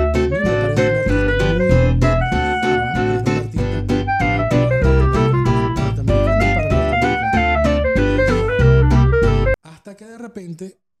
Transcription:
Already playing: D2 E5
0.14 D3 A3 C4 F#4 A4
0.31 D5
0.44 A1 D3 A3 C4 F#4 A4
0.76 D3 A3 C4 F#4 A4 C5
1.06 G1 D3 F3 B3 D4 G4 B4
1.28 B4
1.39 D3 F3 B3 D4 G4
1.60 C5
1.69 E1 E3 C4 D4 G#4
2.01 E3 C4 D4 G#4 E5
2.21 F#5
2.32 D2 D3 A3 C4 F#4 A4
2.62 D3 A3 C4 F#4 A4
2.94 A1 D3 A3 C4 F#4 A4
3.26 D3 A3 C4 F#4 A4
3.56 G1 D3 F3 B3 D4 G4
3.89 D3 F3 B3 D4 G4
4.08 G5
4.19 A1 D3 F3 B3 D4 G4 F5
4.38 E5
4.51 B1 D3 F3 B3 D4 G4 D5
4.70 C5
4.82 C2 C3 G3 A#3 E4 G4 A#4
5.01 G4
5.13 C2 C3 G3 A#3 E4 G4 A4
5.33 F4
5.45 A#1 C3 G3 A#3 E4 G4
5.76 A1 C3 G3 A#3 E4 G4
6.08 G1 D3 F3 B3 D4 G4 D5
6.27 E5
6.40 D3 F3 B3 D4 G4 F5
6.59 D#5
6.70 D2 D3 F3 B3 D4 G4 E5
6.92 F5
7.02 D3 F3 B3 D4 G4 F#5
7.23 G5
7.33 D2 D3 A3 C4 F4 A4
7.37 F5
7.55 E5
7.64 D3 A3 C4 F4 A4 D5
7.84 C5
7.95 G1 D3 F3 B3 D4 G4 B4
8.18 C5
8.27 D3 F3 B3 D4 G4 A4
8.49 B4
8.59 C2 C3 G3 A#3 E4 G4 A#4
8.82 D4
8.90 C3 G3 A#3 E4 G4
8.96 G4
9.12 A#4
9.22 G1 C3 G3 A#3 E4 G4
9.28 A4
9.46 C5

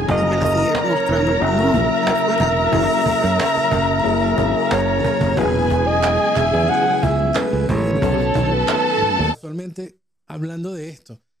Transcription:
Already playing: F#3 B3 C#4 A4
0.07 F#1 C#3 F#3 A#3 C#4 E4 G#4 A#4 A#5, cajon bass
0.11 D#5
0.42 D#5, cajon bass
0.75 C#5, cajon slap
1.08 E1, cajon slap
1.39 F#1 F#3 A#3 C#4 E4 F#4 E5, cajon slap
1.72 A#1 F#3 A#3 C#4 E4 A#4, cajon bass
2.07 cajon slap
2.40 E1, cajon bass
2.58 cajon slap
2.71 F#1 F#3 A#3 C#4 E4 G#4, cajon bass
3.06 muted fingered electric bass stroke, cajon bass
3.24 F#2
3.40 cajon slap
3.57 muted fingered electric bass stroke
3.72 F#1, cajon bass, cajon slap
4.04 F#1 F#3 A#3 C#4 E4 G#4, cajon slap
4.36 G#1 F#3 A#3 C#4 E4 G#4, cajon bass
4.71 F#1 C#5, cajon slap
5.04 cajon bass
5.21 F#1, cajon bass, cajon slap
5.35 E1 C#3 F#3 G#3 B3 C#4 E4 G#4 B4 G#5, cajon bass
5.53 cajon slap
5.70 cajon bass
5.87 D#5, cajon slap
6.03 cajon slap, clap
6.20 cajon slap
6.36 E1 E5, cajon bass, clap
6.54 E2, cajon slap
6.69 F#3 B3 C#4 E4 G#4 F#5, cajon slap
6.86 cajon slap
6.97 F#5
7.03 C#2 E5, cajon bass
7.20 cajon slap
7.35 B4, cajon slap, clap
7.52 C#2, cajon slap
7.69 A1 C#5, cajon bass
7.85 cajon slap
8.01 B1 D#3 F#3 A3 B3 C#4 D#4 F#4 A4 A5, cajon bass
8.18 cajon slap
8.35 B1, cajon bass
8.52 B4, cajon slap
8.68 cajon slap, clap
8.85 cajon slap
9.02 muted fingered electric bass stroke, cajon slap
9.18 D#2, cajon slap

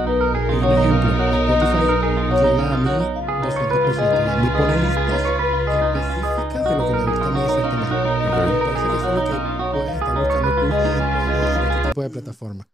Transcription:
Already playing: B1 D#4 A#4
0.07 D#4 B4
0.21 A#4
0.35 G#4 A#4
0.49 F4
0.63 F#4 C#5
0.77 D#4
0.91 C#4 F5
1.05 F4
1.19 F#4 C#5
1.33 D#4
1.47 D#5
1.61 F#4
1.75 D#4 B4
1.89 A#4
2.03 G#4 A#4
2.17 F4
2.31 F#4 C#5
2.44 D#4
2.59 C#4
2.72 F4
2.86 F#4 C#5
3.00 D#4
3.14 C#2 F4 B4 F5
3.28 G#4
3.42 D#4 C#5
3.56 C#5
3.71 B4
3.84 F4
3.99 G#4 D#5
4.13 D#4
4.27 C#4 G#5
4.40 F4
4.55 G#4 D#5
4.69 D#4
4.83 F5
4.97 G#4
5.11 D#4 C#5
5.25 C#5
5.39 B4
5.53 F4
5.67 G#4 D#5
5.82 D#4
5.95 C#4 G#5
6.10 F4
6.23 G#4 D#5
6.38 D#4
6.51 B1 D#4 A#4 D#5
6.66 F#4
6.80 D#4 B4
6.94 A#4
7.07 G#4 A#4
7.21 F4
7.35 F#4 C#5
7.49 D#4
7.64 C#4 F5
7.77 F4
7.91 F#4 C#5
8.05 D#4
8.20 D#5
8.33 F#4
8.47 D#4 B4
8.61 A#4
8.75 G#4 A#4
8.89 F4
9.03 F#4 C#5
9.17 D#4
9.32 C#4 F5
9.45 F4
9.59 F#4 C#5
9.73 D#4
9.87 C#2 F4 B4 F5
10.02 G#4
10.16 D#4 C#5
10.30 C#5
10.44 B4
10.57 F4
10.71 G#4 D#5
10.85 D#4
11.00 C#4 G#5
11.14 F4
11.28 G#4 D#5
11.42 D#4
11.56 F5
11.70 G#4
11.84 D#4 C#5

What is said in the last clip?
Doy un ejemplo, Spotify llega a mí 200%, ya me pone listas específicas de lo que me gusta a mí exactamente. Ok. Y me parece que eso es lo que puedes estar buscando tú Sí, con, sí, con este tipo de plataforma.